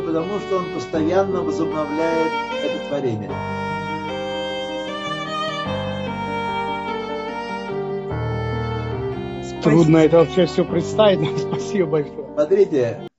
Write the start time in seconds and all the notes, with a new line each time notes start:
Already playing: F#1 F#2 F#3 A3 D4 G4
0.03 F#3
0.20 D4 F#4
0.39 A3
0.58 F#3
0.76 A3
0.94 G1 G2 G4
1.13 G3
1.32 A#3
1.53 D4
1.71 G4 A#4
1.91 D4
2.12 A#3
2.32 D4
2.51 A#3 C5
2.71 G3
2.92 D3
3.11 G3
3.28 G1 G2 A#4
3.49 G3
3.70 D#3
3.89 D#4
4.08 G4 C5
4.32 D#4
4.50 G4
4.68 D#4
4.87 G3 D5
5.07 D#3
5.27 G3 D#5
5.47 D#3 D5
5.66 G1 G2 C5
5.87 G3
6.07 A#3 A#4
6.27 D4
6.48 G4
6.68 D4
6.87 A#3 A4
7.09 D4
7.28 A#3 A#4
7.49 G3
7.68 D3 G4
7.90 G3
8.08 D#1 D#2 A4
8.31 G3
8.52 A#3
8.74 D#4
8.91 C2 G4
9.12 F4
9.16 G3
9.35 C4
9.56 D#4
9.77 D2 F#4
9.99 D3
10.22 C4
10.45 D4
10.67 G1 G2 G4
10.92 D3
11.15 A#3
11.37 D4
11.60 A#3
11.83 D4
12.05 A#3
12.28 D4
12.52 A#3
12.74 D3
12.97 G3 F4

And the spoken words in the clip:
потому, что он постоянно возобновляет это творение. Трудно это вообще все представить. Спасибо большое. Смотрите,